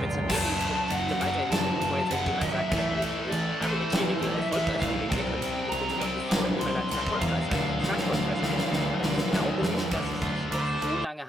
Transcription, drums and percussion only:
0.14 floor tom medium
0.29 kick loud
0.29 crash loud
0.61 ride medium
0.90 ride loud
1.07 snare soft
1.21 ride medium
1.52 snare loud
1.52 ride loud
1.81 ride medium
2.11 ride loud
2.26 kick medium
2.41 kick medium
2.41 ride medium
2.71 kick loud
2.71 ride loud
3.02 ride medium
3.32 ride medium
3.62 ride medium
3.92 snare loud
3.92 ride loud
4.22 ride medium
4.52 ride loud
4.67 kick medium
4.82 kick medium
4.82 ride medium
5.12 kick loud
5.12 ride loud
5.42 ride medium
5.72 ride medium
5.88 snare soft
6.01 ride medium
6.31 snare loud
6.31 ride loud
6.61 ride medium
6.91 ride loud
7.07 kick medium
7.21 kick medium
7.21 ride medium
7.51 kick loud
7.51 snare medium
7.83 snare medium
7.97 snare medium
8.12 snare medium
8.43 snare medium
8.58 snare medium
8.73 snare medium
9.03 snare medium
9.18 snare medium
9.33 snare loud
9.63 snare loud
9.78 snare medium
9.91 kick loud
9.91 ride medium
10.08 snare soft
10.22 kick medium
10.22 ride medium
10.52 ride medium
10.82 ride medium

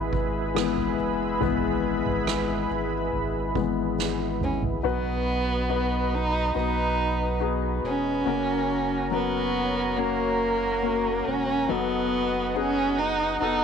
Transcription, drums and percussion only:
0.13 kick medium
0.56 cross-stick medium
0.77 floor tom soft
1.41 floor tom medium
2.05 floor tom medium
2.27 cross-stick medium
3.12 floor tom soft
3.55 kick medium
3.99 snare soft
4.41 mid tom medium
4.62 floor tom medium

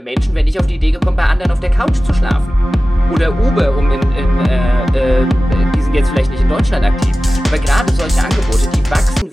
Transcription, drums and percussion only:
0.17 kick loud
0.59 kick loud
1.02 kick loud
1.45 kick loud
1.88 kick loud
2.09 kick medium
2.31 kick loud
2.74 kick loud
3.17 kick loud
3.59 kick loud
4.02 kick loud
4.45 kick loud
4.88 kick loud
5.31 kick loud
5.52 kick medium
5.74 kick loud
6.17 kick loud
6.59 kick loud
7.02 kick loud
7.02 closed hi-hat medium
7.14 closed hi-hat soft
7.24 closed hi-hat medium
7.24 open hi-hat loud
7.35 closed hi-hat medium
7.35 closed hi-hat soft
7.45 kick loud
7.45 snare loud
7.45 closed hi-hat medium
7.57 closed hi-hat soft
7.67 closed hi-hat medium
7.67 open hi-hat loud
7.78 closed hi-hat soft
7.88 kick loud
7.88 closed hi-hat medium
7.99 snare medium
7.99 closed hi-hat medium
8.09 closed hi-hat medium
8.09 open hi-hat loud
8.21 closed hi-hat medium
8.31 kick loud
8.31 snare loud
8.31 closed hi-hat medium
8.42 snare soft
8.42 closed hi-hat medium
8.52 closed hi-hat medium
8.52 open hi-hat loud
8.64 closed hi-hat soft
8.74 kick loud
8.74 closed hi-hat medium
8.85 snare soft
8.85 closed hi-hat medium
8.95 kick medium
8.95 closed hi-hat medium
8.95 open hi-hat loud
9.07 closed hi-hat medium
9.17 kick loud
9.17 snare loud
9.17 closed hi-hat medium

